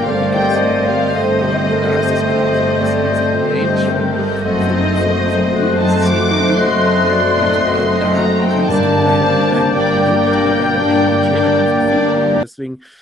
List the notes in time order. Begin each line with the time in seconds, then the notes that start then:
Already playing: A#3
0.03 G1 G2 A3 C4 A4 C5 D5 F5 G6
0.08 G4 C5
0.32 C4 G4 A4 D#5 G5
0.58 A3 G4 A4 C5 D#5
0.86 C4 G4 A4 D#5 F5
1.14 G1 G2 A3 C4 G4 A4 C5 D#5
1.42 C4 G4 A4 D#5
1.69 A3 G4 A4 A#4 C5
1.97 C4 G4 A4 D#5
2.23 G1 G2 A3 G4 A4 C5
2.51 C4 G4 A4 D#5
2.79 A3 G4 A4 C5 D5
3.07 C4 G4 A4 D#5
3.34 G1 G2 A3 G4 A4 C5
3.61 C4 G4 A4 D#5
3.88 A3 G4 A4 A#4 C5
4.15 C4 G4 A4 D#5
4.43 F#1 F#2 A3 C4 F#4 A4 C5 D#5
4.70 C4 D#4 A4 D#5
4.97 A3 F#4 C5
5.24 C4 D#4 A4 D#5
5.50 F#1 F#2 A3 F#4 C5 F#6
5.77 C4 D#4 A4 D#5 A5
6.03 A3 F#4 C5 D6
6.30 C4 D#4 A4 D#5
6.57 F#1 F#2 A3 C4 F#4 C5 D#5 C6
6.83 C4 D#4 A4 D#5
7.10 A3 F#4 C5 D5
7.37 C4 D#4 A4 D#5
7.63 F#1 F#2 A3 F#4 C5 D#5
7.91 C4 D#4 A4 D#5
8.15 A3 F#4 C5 A#5
8.42 C4 D#4 A4 D#5 G5
8.67 G1 G2 G3 A#3 D4 A#4 D5 A5 G6
8.95 A#3 G4 A#4
9.21 G3 D4 A#4 C5 D5
9.47 A#3 G4 A#4
9.72 G1 G2 G3 A#3 D4 A#4 D5 G5
9.99 A#3 G4 A#4
10.26 G3 D4 A#4 D5
10.52 A#3 G4 A#4
10.78 G1 G2 G3 D4 A#4 D5
11.06 A#3 G4 A#4
11.33 G3 D4 A#4 D5
11.59 A#3 G4 A#4
11.85 G1 G2 G3 D4 A#4 D5
12.12 A#3 G4 A#4
12.39 G3 D4 A#4 D5